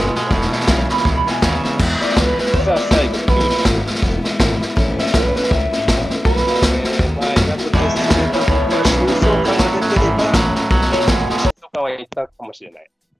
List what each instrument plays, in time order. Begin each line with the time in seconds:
Already playing: upright bass F#1, clean electric guitar B2 G#3 B4, steel-string acoustic guitar B2 D#3 A3 B3 F#4
0.15 clean electric guitar B2 G#3, steel-string acoustic guitar A3 B3 F#4, muted upright bass stroke, snare
0.30 upright bass E1, steel-string acoustic guitar E2 B2 E3 G#3 B3 E4, clean electric guitar E2 B2, kick, snare
0.41 snare
0.51 clean electric guitar E2 B2, steel-string acoustic guitar E3 G#3 B3 E4, muted upright bass stroke, snare
0.60 snare
0.67 upright bass B1, steel-string acoustic guitar E2 B2 E3 G#3 B3 E4, clean electric guitar E2 C#3, kick, snare, hi-hat pedal
0.89 clean electric guitar E2 C#3 B5, steel-string acoustic guitar E3 G#3 B3 E4, muted upright bass stroke, snare
0.97 snare
1.04 upright bass C#2, clean electric guitar E2 B2, steel-string acoustic guitar E3 G#3 B3 E4, kick, snare
1.17 clean electric guitar B5
1.26 clean electric guitar E2 B2, steel-string acoustic guitar E3 G#3 B3 E4, muted upright bass stroke, snare
1.30 clean electric guitar G#5
1.41 upright bass D#2, steel-string acoustic guitar E2 B2 E3 G#3 B3 E4, clean electric guitar E2 C#3 F#5, kick, snare, hi-hat pedal
1.54 clean electric guitar E5
1.63 clean electric guitar E2 C#3, steel-string acoustic guitar E3 G#3 B3 E4, muted upright bass stroke, snare
1.78 steel-string acoustic guitar E2 B2 E3 G#3 B3 E4, upright bass E2, kick, snare, crash
2.00 steel-string acoustic guitar E3 G#3 B3 E4, clean electric guitar D5, muted upright bass stroke, snare
2.09 snare
2.16 upright bass C#2, steel-string acoustic guitar E2 B2 E3 G#3 B3 E4, clean electric guitar B4, kick, snare, hi-hat pedal
2.38 steel-string acoustic guitar E3 G#3 B3 E4, clean electric guitar B4, muted upright bass stroke, snare
2.46 snare
2.54 upright bass D#2, steel-string acoustic guitar E3 G#3 B3 E4, clean electric guitar D5, kick, snare
2.75 steel-string acoustic guitar E3 G#3 B3 E4, muted upright bass stroke, snare
2.91 upright bass C#2, steel-string acoustic guitar E2 B2 E3 G#3 B3 E4, kick, snare, hi-hat pedal
3.12 steel-string acoustic guitar E3 G#3 B3 E4, clean electric guitar B4, muted upright bass stroke, snare
3.28 upright bass B1, steel-string acoustic guitar E2 B2 E3 G#3 B3 E4, clean electric guitar B4, kick, snare
3.39 snare
3.49 steel-string acoustic guitar E3 G#3 B3 E4, muted upright bass stroke, snare
3.58 snare
3.65 upright bass G#1, steel-string acoustic guitar E2 B2 E3 G#3 B3 E4, kick, snare, hi-hat pedal
3.86 steel-string acoustic guitar E3 G#3 B3 E4, muted upright bass stroke, snare
3.95 snare
4.01 upright bass E1, steel-string acoustic guitar E3 G#3 B3 E4, kick, snare
4.22 steel-string acoustic guitar E3 G#3 B3 E4, muted upright bass stroke, snare
4.39 upright bass G#1, steel-string acoustic guitar E2 B2 E3 G#3 B3 E4, kick, snare, hi-hat pedal
4.61 steel-string acoustic guitar E3 G#3 B3 E4, muted upright bass stroke, snare
4.76 upright bass A1, steel-string acoustic guitar A2 E3 A3 C#4 E4, kick, snare
4.98 steel-string acoustic guitar A3 C#4 E4, clean electric guitar E5, muted upright bass stroke, snare
5.06 snare
5.14 upright bass B1, steel-string acoustic guitar A2 E3 A3 C#4 E4, clean electric guitar B4, kick, snare, hi-hat pedal
5.35 steel-string acoustic guitar A3 C#4 E4, clean electric guitar B4, muted upright bass stroke, snare
5.43 snare
5.50 upright bass C#2, steel-string acoustic guitar E3 A3 C#4 E4, clean electric guitar E5, kick, snare
5.71 steel-string acoustic guitar A3 C#4 E4, muted upright bass stroke, snare
5.87 upright bass A1, steel-string acoustic guitar A2 E3 A3 C#4 E4, kick, snare, hi-hat pedal
6.09 steel-string acoustic guitar A3 C#4 E4, clean electric guitar B4, muted upright bass stroke, snare
6.24 upright bass B1, steel-string acoustic guitar B2 D#3 A3 B3 F#4, clean electric guitar B4, kick, snare
6.36 snare
6.47 steel-string acoustic guitar A3 B3 F#4, muted upright bass stroke, snare
6.55 snare
6.62 upright bass C#2, steel-string acoustic guitar B2 D#3 A3 B3 F#4, kick, snare, hi-hat pedal
6.83 steel-string acoustic guitar A3 B3 F#4, muted upright bass stroke, snare
6.92 snare
6.98 upright bass D#2, steel-string acoustic guitar D#3 A3 B3 F#4, kick, snare
7.20 steel-string acoustic guitar A3 B3 F#4, muted upright bass stroke, snare
7.36 upright bass F#2, steel-string acoustic guitar B2 D#3 A3 B3 F#4, kick, snare, hi-hat pedal
7.58 steel-string acoustic guitar A3 B3 F#4, muted upright bass stroke, snare
7.73 steel-string acoustic guitar E2 B2 E3 G#3 B3 E4, clean electric guitar E2 B2 G#4 E5, upright bass E2, kick, snare
7.94 clean electric guitar E2 B2 G#4 E5, steel-string acoustic guitar E3 G#3 B3 E4, muted upright bass stroke, snare
8.03 snare
8.10 upright bass D#2, steel-string acoustic guitar E2 B2 E3 G#3 B3 E4, clean electric guitar E2 C#3 G#4 E5, kick, snare, hi-hat pedal
8.31 clean electric guitar E2 C#3 E4 C#5, steel-string acoustic guitar E3 G#3 B3 E4, muted upright bass stroke, snare
8.40 snare
8.47 upright bass C#2, clean electric guitar E2 B2 E4 C#5, steel-string acoustic guitar E3 G#3 B3 E4, kick, snare
8.68 clean electric guitar E2 B2 E4 C#5, steel-string acoustic guitar E3 G#3 B3 E4, muted upright bass stroke, snare
8.84 upright bass B1, steel-string acoustic guitar E2 B2 E3 G#3 B3 E4, clean electric guitar E2 C#3 D4 B4, kick, snare, hi-hat pedal
9.06 clean electric guitar E2 C#3 D4 B4, steel-string acoustic guitar E3 G#3 B3 E4, muted upright bass stroke, snare
9.21 upright bass A1, steel-string acoustic guitar A2 E3 A3 C#4 E4, clean electric guitar A2 E3 G4 B4, kick, snare
9.42 clean electric guitar A2 E3 A4, steel-string acoustic guitar A3 C#4 E4, muted upright bass stroke, snare
9.52 snare
9.58 upright bass F#1, steel-string acoustic guitar A2 E3 A3 C#4 E4, clean electric guitar A2 F#3, kick, snare, hi-hat pedal
9.81 clean electric guitar A2 F#3, steel-string acoustic guitar A3 C#4 E4, muted upright bass stroke, snare
9.89 snare
9.96 upright bass G#1, clean electric guitar A2 E3, steel-string acoustic guitar E3 A3 C#4 E4, kick, snare
10.16 clean electric guitar A2 E3, steel-string acoustic guitar A3 C#4 E4, muted upright bass stroke, snare
10.33 upright bass A1, steel-string acoustic guitar A2 E3 A3 C#4 E4, clean electric guitar A2 F#3, kick, snare, hi-hat pedal
10.54 clean electric guitar A2 F#3, steel-string acoustic guitar A3 C#4 E4, muted upright bass stroke, snare
10.69 upright bass B1, steel-string acoustic guitar B2 D#3 A3 B3 F#4, clean electric guitar B2 F#3, kick, snare
10.81 snare
10.90 clean electric guitar B2 F#3 C#5, steel-string acoustic guitar A3 B3 F#4, muted upright bass stroke, snare
11.00 snare
11.07 upright bass A1, steel-string acoustic guitar B2 D#3 A3 B3 F#4, clean electric guitar B2 G#3 F#5, kick, snare, hi-hat pedal
11.28 clean electric guitar B2 G#3, steel-string acoustic guitar A3 B3 F#4, muted upright bass stroke, snare
11.37 snare
11.44 upright bass C#2, clean electric guitar B2 F#3 C#5, steel-string acoustic guitar D#3 A3 B3 F#4, kick, snare